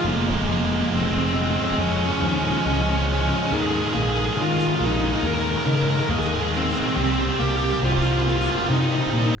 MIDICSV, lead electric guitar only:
0, 0, Header, 1, 2, 480
1, 0, Start_track
1, 0, Tempo, 863309
1, 26, Time_signature, 4, 2, 24, 8
1, 5199, End_track
2, 0, Start_track
2, 0, Title_t, "Lead electric guitar"
2, 0, Program_c, 0, 29
2, 42, Note_on_c, 0, 58, 87
2, 83, Note_off_c, 0, 58, 0
2, 86, Note_on_c, 0, 58, 67
2, 119, Note_off_c, 0, 58, 0
2, 121, Note_on_c, 0, 58, 75
2, 161, Note_off_c, 0, 58, 0
2, 163, Note_on_c, 0, 58, 67
2, 204, Note_off_c, 0, 58, 0
2, 206, Note_on_c, 0, 58, 76
2, 244, Note_off_c, 0, 58, 0
2, 247, Note_on_c, 0, 58, 69
2, 287, Note_off_c, 0, 58, 0
2, 289, Note_on_c, 0, 58, 81
2, 321, Note_off_c, 0, 58, 0
2, 323, Note_on_c, 0, 58, 71
2, 364, Note_off_c, 0, 58, 0
2, 370, Note_on_c, 0, 58, 76
2, 402, Note_off_c, 0, 58, 0
2, 404, Note_on_c, 0, 58, 64
2, 445, Note_off_c, 0, 58, 0
2, 448, Note_on_c, 0, 58, 72
2, 489, Note_off_c, 0, 58, 0
2, 524, Note_on_c, 0, 60, 92
2, 568, Note_off_c, 0, 60, 0
2, 571, Note_on_c, 0, 60, 73
2, 609, Note_off_c, 0, 60, 0
2, 612, Note_on_c, 0, 60, 87
2, 653, Note_off_c, 0, 60, 0
2, 656, Note_on_c, 0, 60, 68
2, 700, Note_off_c, 0, 60, 0
2, 702, Note_on_c, 0, 60, 85
2, 740, Note_off_c, 0, 60, 0
2, 742, Note_on_c, 0, 60, 77
2, 786, Note_off_c, 0, 60, 0
2, 792, Note_on_c, 0, 60, 83
2, 835, Note_off_c, 0, 60, 0
2, 837, Note_on_c, 0, 60, 68
2, 874, Note_off_c, 0, 60, 0
2, 876, Note_on_c, 0, 60, 79
2, 914, Note_off_c, 0, 60, 0
2, 917, Note_on_c, 0, 60, 64
2, 959, Note_off_c, 0, 60, 0
2, 961, Note_on_c, 0, 60, 73
2, 1005, Note_off_c, 0, 60, 0
2, 1009, Note_on_c, 0, 61, 100
2, 1052, Note_off_c, 0, 61, 0
2, 1055, Note_on_c, 0, 61, 72
2, 1095, Note_off_c, 0, 61, 0
2, 1097, Note_on_c, 0, 61, 77
2, 1140, Note_off_c, 0, 61, 0
2, 1143, Note_on_c, 0, 61, 71
2, 1178, Note_off_c, 0, 61, 0
2, 1180, Note_on_c, 0, 61, 81
2, 1221, Note_off_c, 0, 61, 0
2, 1223, Note_on_c, 0, 61, 75
2, 1266, Note_off_c, 0, 61, 0
2, 1268, Note_on_c, 0, 61, 87
2, 1311, Note_off_c, 0, 61, 0
2, 1315, Note_on_c, 0, 61, 74
2, 1353, Note_off_c, 0, 61, 0
2, 1355, Note_on_c, 0, 61, 90
2, 1390, Note_off_c, 0, 61, 0
2, 1393, Note_on_c, 0, 61, 75
2, 1431, Note_off_c, 0, 61, 0
2, 1433, Note_on_c, 0, 61, 90
2, 1474, Note_off_c, 0, 61, 0
2, 1477, Note_on_c, 0, 61, 77
2, 1519, Note_off_c, 0, 61, 0
2, 1521, Note_on_c, 0, 61, 79
2, 1562, Note_off_c, 0, 61, 0
2, 1564, Note_on_c, 0, 61, 67
2, 1607, Note_off_c, 0, 61, 0
2, 1613, Note_on_c, 0, 61, 73
2, 1650, Note_off_c, 0, 61, 0
2, 1652, Note_on_c, 0, 61, 66
2, 1695, Note_off_c, 0, 61, 0
2, 1740, Note_on_c, 0, 61, 94
2, 1780, Note_off_c, 0, 61, 0
2, 1782, Note_on_c, 0, 61, 76
2, 1828, Note_off_c, 0, 61, 0
2, 1831, Note_on_c, 0, 61, 85
2, 1870, Note_off_c, 0, 61, 0
2, 1872, Note_on_c, 0, 61, 69
2, 1918, Note_off_c, 0, 61, 0
2, 1926, Note_on_c, 0, 61, 82
2, 1970, Note_on_c, 0, 68, 120
2, 1972, Note_off_c, 0, 61, 0
2, 2009, Note_off_c, 0, 68, 0
2, 2011, Note_on_c, 0, 68, 77
2, 2054, Note_off_c, 0, 68, 0
2, 2057, Note_on_c, 0, 68, 94
2, 2093, Note_off_c, 0, 68, 0
2, 2096, Note_on_c, 0, 68, 88
2, 2139, Note_off_c, 0, 68, 0
2, 2150, Note_on_c, 0, 68, 101
2, 2184, Note_off_c, 0, 68, 0
2, 2186, Note_on_c, 0, 68, 91
2, 2230, Note_off_c, 0, 68, 0
2, 2239, Note_on_c, 0, 68, 100
2, 2275, Note_off_c, 0, 68, 0
2, 2277, Note_on_c, 0, 68, 87
2, 2321, Note_off_c, 0, 68, 0
2, 2323, Note_on_c, 0, 68, 93
2, 2367, Note_off_c, 0, 68, 0
2, 2369, Note_on_c, 0, 68, 87
2, 2407, Note_off_c, 0, 68, 0
2, 2409, Note_on_c, 0, 68, 95
2, 2451, Note_on_c, 0, 65, 94
2, 2453, Note_off_c, 0, 68, 0
2, 2497, Note_off_c, 0, 65, 0
2, 2499, Note_on_c, 0, 65, 79
2, 2546, Note_off_c, 0, 65, 0
2, 2550, Note_on_c, 0, 65, 89
2, 2591, Note_off_c, 0, 65, 0
2, 2593, Note_on_c, 0, 65, 72
2, 2639, Note_off_c, 0, 65, 0
2, 2641, Note_on_c, 0, 65, 76
2, 2688, Note_off_c, 0, 65, 0
2, 2699, Note_on_c, 0, 63, 106
2, 2736, Note_off_c, 0, 63, 0
2, 2738, Note_on_c, 0, 63, 87
2, 2780, Note_off_c, 0, 63, 0
2, 2786, Note_on_c, 0, 63, 103
2, 2822, Note_off_c, 0, 63, 0
2, 2825, Note_on_c, 0, 63, 92
2, 2864, Note_off_c, 0, 63, 0
2, 2866, Note_on_c, 0, 63, 90
2, 2908, Note_off_c, 0, 63, 0
2, 2929, Note_on_c, 0, 70, 127
2, 2969, Note_off_c, 0, 70, 0
2, 2971, Note_on_c, 0, 70, 100
2, 3016, Note_off_c, 0, 70, 0
2, 3026, Note_on_c, 0, 70, 113
2, 3059, Note_off_c, 0, 70, 0
2, 3061, Note_on_c, 0, 70, 102
2, 3102, Note_off_c, 0, 70, 0
2, 3104, Note_on_c, 0, 70, 117
2, 3144, Note_off_c, 0, 70, 0
2, 3146, Note_on_c, 0, 70, 106
2, 3191, Note_off_c, 0, 70, 0
2, 3199, Note_on_c, 0, 70, 113
2, 3241, Note_off_c, 0, 70, 0
2, 3243, Note_on_c, 0, 70, 99
2, 3281, Note_off_c, 0, 70, 0
2, 3283, Note_on_c, 0, 70, 106
2, 3327, Note_off_c, 0, 70, 0
2, 3332, Note_on_c, 0, 70, 89
2, 3377, Note_off_c, 0, 70, 0
2, 3395, Note_on_c, 0, 68, 113
2, 3439, Note_off_c, 0, 68, 0
2, 3441, Note_on_c, 0, 68, 87
2, 3481, Note_off_c, 0, 68, 0
2, 3483, Note_on_c, 0, 68, 109
2, 3522, Note_off_c, 0, 68, 0
2, 3525, Note_on_c, 0, 68, 93
2, 3566, Note_off_c, 0, 68, 0
2, 3568, Note_on_c, 0, 68, 95
2, 3612, Note_off_c, 0, 68, 0
2, 3650, Note_on_c, 0, 60, 104
2, 3690, Note_off_c, 0, 60, 0
2, 3692, Note_on_c, 0, 60, 77
2, 3736, Note_off_c, 0, 60, 0
2, 3739, Note_on_c, 0, 60, 99
2, 3783, Note_off_c, 0, 60, 0
2, 3786, Note_on_c, 0, 60, 91
2, 3824, Note_off_c, 0, 60, 0
2, 3826, Note_on_c, 0, 60, 95
2, 3865, Note_off_c, 0, 60, 0
2, 3867, Note_on_c, 0, 60, 82
2, 3912, Note_off_c, 0, 60, 0
2, 3916, Note_on_c, 0, 60, 100
2, 3956, Note_off_c, 0, 60, 0
2, 3958, Note_on_c, 0, 60, 86
2, 4003, Note_off_c, 0, 60, 0
2, 4012, Note_on_c, 0, 60, 92
2, 4051, Note_off_c, 0, 60, 0
2, 4054, Note_on_c, 0, 60, 77
2, 4098, Note_off_c, 0, 60, 0
2, 4112, Note_on_c, 0, 67, 120
2, 4156, Note_off_c, 0, 67, 0
2, 4160, Note_on_c, 0, 67, 94
2, 4203, Note_off_c, 0, 67, 0
2, 4205, Note_on_c, 0, 67, 101
2, 4246, Note_off_c, 0, 67, 0
2, 4248, Note_on_c, 0, 67, 87
2, 4281, Note_off_c, 0, 67, 0
2, 4283, Note_on_c, 0, 67, 91
2, 4327, Note_off_c, 0, 67, 0
2, 4364, Note_on_c, 0, 65, 85
2, 4405, Note_off_c, 0, 65, 0
2, 4408, Note_on_c, 0, 65, 60
2, 4437, Note_off_c, 0, 65, 0
2, 4439, Note_on_c, 0, 65, 73
2, 4480, Note_off_c, 0, 65, 0
2, 4487, Note_on_c, 0, 65, 66
2, 4518, Note_off_c, 0, 65, 0
2, 4520, Note_on_c, 0, 65, 83
2, 4561, Note_off_c, 0, 65, 0
2, 4573, Note_on_c, 0, 65, 74
2, 4607, Note_off_c, 0, 65, 0
2, 4610, Note_on_c, 0, 65, 79
2, 4648, Note_off_c, 0, 65, 0
2, 4650, Note_on_c, 0, 65, 70
2, 4691, Note_off_c, 0, 65, 0
2, 4695, Note_on_c, 0, 65, 72
2, 4727, Note_off_c, 0, 65, 0
2, 4729, Note_on_c, 0, 65, 63
2, 4767, Note_off_c, 0, 65, 0
2, 4769, Note_on_c, 0, 65, 71
2, 4810, Note_off_c, 0, 65, 0
2, 4841, Note_on_c, 0, 63, 90
2, 4875, Note_off_c, 0, 63, 0
2, 4878, Note_on_c, 0, 63, 59
2, 4921, Note_off_c, 0, 63, 0
2, 4923, Note_on_c, 0, 63, 72
2, 4967, Note_off_c, 0, 63, 0
2, 4976, Note_on_c, 0, 63, 67
2, 5010, Note_off_c, 0, 63, 0
2, 5012, Note_on_c, 0, 63, 78
2, 5055, Note_off_c, 0, 63, 0
2, 5062, Note_on_c, 0, 63, 68
2, 5102, Note_off_c, 0, 63, 0
2, 5104, Note_on_c, 0, 63, 77
2, 5146, Note_off_c, 0, 63, 0
2, 5148, Note_on_c, 0, 63, 65
2, 5183, Note_off_c, 0, 63, 0
2, 5199, End_track
0, 0, End_of_file